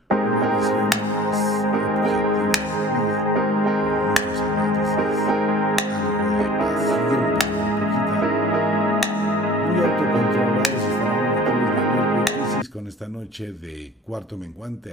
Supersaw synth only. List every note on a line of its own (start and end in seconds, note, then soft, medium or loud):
0.11 0.29 G#3 medium
0.11 0.29 G#4 medium
0.11 0.29 C5 medium
0.11 0.29 G5 medium
0.11 0.29 A#5 medium
0.31 0.59 G#3 medium
0.31 0.59 G#4 medium
0.31 0.59 C5 medium
0.31 0.59 G5 medium
0.31 0.59 A#5 medium
0.62 0.90 G#3 medium
0.62 0.90 G#4 medium
0.62 0.90 C5 medium
0.62 0.90 G5 medium
0.62 0.90 A#5 medium
0.92 1.30 G#3 medium
0.92 1.30 G#4 medium
0.92 1.30 C5 medium
0.92 1.30 G5 medium
0.92 1.30 A#5 medium
1.33 1.61 G#3 medium
1.33 1.61 G#4 medium
1.33 1.61 C5 medium
1.33 1.61 G5 medium
1.33 1.61 A#5 loud
1.63 1.72 G#3 medium
1.63 1.72 G#4 medium
1.63 1.72 C5 medium
1.63 1.72 G5 medium
1.63 1.72 A#5 medium
1.73 1.91 G#3 medium
1.73 1.91 G#4 medium
1.73 1.91 C5 medium
1.73 1.91 G5 medium
1.73 1.91 A#5 medium
1.93 2.22 G#3 medium
1.93 2.22 G#4 medium
1.93 2.22 C5 medium
1.93 2.22 G5 medium
1.93 2.22 A#5 medium
2.24 2.52 G#3 medium
2.24 2.52 G#4 medium
2.24 2.52 C5 medium
2.24 2.52 G5 medium
2.24 2.52 A#5 medium
2.54 2.92 G#3 medium
2.54 2.92 G#4 medium
2.54 2.92 C5 medium
2.54 2.92 G5 medium
2.54 2.92 A#5 medium
2.95 3.23 G#3 medium
2.95 3.23 G#4 medium
2.95 3.23 C5 medium
2.95 3.23 G5 medium
2.95 3.23 A#5 loud
3.25 3.34 G#3 medium
3.25 3.34 G#4 medium
3.25 3.34 C5 medium
3.25 3.34 G5 medium
3.25 3.34 A#5 medium
3.35 3.53 G#3 medium
3.35 3.53 G#4 medium
3.35 3.53 C5 medium
3.35 3.53 G5 medium
3.35 3.53 A#5 medium
3.56 3.84 G#3 medium
3.56 3.84 G#4 medium
3.56 3.84 C5 medium
3.56 3.84 G5 medium
3.56 3.84 A#5 medium
3.86 4.14 G#3 medium
3.86 4.14 G#4 medium
3.86 4.14 C5 medium
3.86 4.14 G5 medium
3.86 4.14 A#5 medium
4.16 4.54 G#3 medium
4.16 4.54 G#4 medium
4.16 4.54 C5 medium
4.16 4.54 G5 medium
4.16 4.54 A#5 medium
4.57 4.85 G#3 medium
4.57 4.85 G#4 medium
4.57 4.85 C5 medium
4.57 4.85 G5 medium
4.57 4.85 A#5 loud
4.87 4.96 G#3 medium
4.87 4.96 G#4 medium
4.87 4.96 C5 medium
4.87 4.96 G5 medium
4.87 4.96 A#5 medium
4.97 5.15 G#3 medium
4.97 5.15 G#4 medium
4.97 5.15 C5 medium
4.97 5.15 G5 medium
4.97 5.15 A#5 medium
5.17 5.46 G#3 medium
5.17 5.46 G#4 medium
5.17 5.46 C5 medium
5.17 5.46 G5 medium
5.17 5.46 A#5 medium
5.48 5.76 G#3 medium
5.48 5.76 G#4 medium
5.48 5.76 C5 medium
5.48 5.76 G5 medium
5.48 5.76 A#5 medium
5.78 6.17 G#3 medium
5.78 6.17 G#4 medium
5.78 6.17 C5 medium
5.78 6.17 G5 medium
5.78 6.17 A#5 medium
6.19 6.47 G#3 medium
6.19 6.47 G#4 medium
6.19 6.47 C5 medium
6.19 6.47 G5 medium
6.19 6.47 A#5 loud
6.49 6.58 G#3 medium
6.49 6.58 G#4 medium
6.49 6.58 C5 medium
6.49 6.58 G5 medium
6.49 6.58 A#5 medium
6.59 6.77 G#3 medium
6.59 6.77 G#4 medium
6.59 6.77 D#5 medium
6.59 6.77 E5 medium
6.59 6.77 A#5 medium
6.80 7.08 G#3 medium
6.80 7.08 G#4 medium
6.80 7.08 D#5 medium
6.80 7.08 E5 medium
6.80 7.08 A#5 medium
7.10 7.38 G#3 medium
7.10 7.38 G#4 medium
7.10 7.38 D#5 medium
7.10 7.38 E5 medium
7.10 7.38 A#5 medium
7.41 7.79 G#3 medium
7.41 7.79 G#4 medium
7.41 7.79 D#5 medium
7.41 7.79 E5 medium
7.41 7.79 A#5 medium
7.81 8.09 G#3 medium
7.81 8.09 G#4 medium
7.81 8.09 D#5 medium
7.81 8.09 E5 medium
7.81 8.09 A#5 loud
8.12 8.20 G#3 medium
8.12 8.20 G#4 medium
8.12 8.20 D#5 medium
8.12 8.20 E5 medium
8.12 8.20 A#5 medium
8.22 8.40 G#3 medium
8.22 8.40 G#4 medium
8.22 8.40 D#5 medium
8.22 8.40 E5 medium
8.22 8.40 A#5 medium
8.42 8.70 G#3 medium
8.42 8.70 G#4 medium
8.42 8.70 D#5 medium
8.42 8.70 E5 medium
8.42 8.70 A#5 medium
8.73 9.00 G#3 medium
8.73 9.01 G#4 medium
8.73 9.00 D#5 medium
8.73 9.01 E5 medium
8.73 9.01 A#5 medium
9.03 9.41 G#3 medium
9.03 9.41 G#4 medium
9.03 9.41 D#5 medium
9.03 9.41 E5 medium
9.03 9.41 A#5 medium
9.43 9.71 G#3 medium
9.43 9.71 G#4 medium
9.43 9.71 D#5 medium
9.43 9.71 E5 medium
9.43 9.71 A#5 loud
9.74 9.82 G#3 medium
9.74 9.82 G#4 medium
9.74 9.82 D#5 medium
9.74 9.82 E5 medium
9.74 9.82 A#5 medium
9.84 10.02 G#3 medium
9.84 10.02 G#4 medium
9.84 10.02 C5 medium
9.84 10.02 D#5 medium
9.84 10.02 G5 medium
9.84 10.02 A#5 medium
10.04 10.32 G#3 medium
10.04 10.32 G#4 medium
10.04 10.32 C5 medium
10.04 10.32 D#5 medium
10.04 10.32 G5 medium
10.04 10.32 A#5 medium
10.35 10.63 G#3 medium
10.35 10.63 G#4 medium
10.35 10.63 C5 medium
10.35 10.63 D#5 medium
10.35 10.63 G5 medium
10.35 10.63 A#5 medium
10.65 11.03 G#3 medium
10.65 11.03 G#4 medium
10.65 11.03 C5 medium
10.65 11.03 D#5 medium
10.65 11.03 G5 medium
10.65 11.03 A#5 medium
11.05 11.34 G#3 medium
11.05 11.34 G#4 medium
11.05 11.34 C5 medium
11.05 11.34 D#5 medium
11.05 11.34 G5 medium
11.05 11.34 A#5 loud
11.36 11.45 G#3 medium
11.36 11.45 G#4 medium
11.36 11.45 C5 medium
11.36 11.45 D#5 medium
11.36 11.45 G5 medium
11.36 11.45 A#5 medium
11.46 11.64 G#3 medium
11.46 11.64 G#4 medium
11.46 11.64 C5 medium
11.46 11.64 D#5 medium
11.46 11.64 G5 medium
11.46 11.64 A#5 medium
11.66 11.95 G#3 medium
11.66 11.95 G#4 medium
11.66 11.95 C5 medium
11.66 11.95 D#5 medium
11.66 11.95 G5 medium
11.66 11.95 A#5 medium
11.97 12.25 G#3 medium
11.97 12.25 G#4 medium
11.97 12.25 C5 medium
11.97 12.25 D#5 medium
11.97 12.25 G5 medium
11.97 12.25 A#5 medium
12.27 12.62 G#3 medium
12.27 12.62 G#4 medium
12.27 12.62 C5 medium
12.27 12.62 D#5 medium
12.27 12.62 G5 medium
12.27 12.62 A#5 medium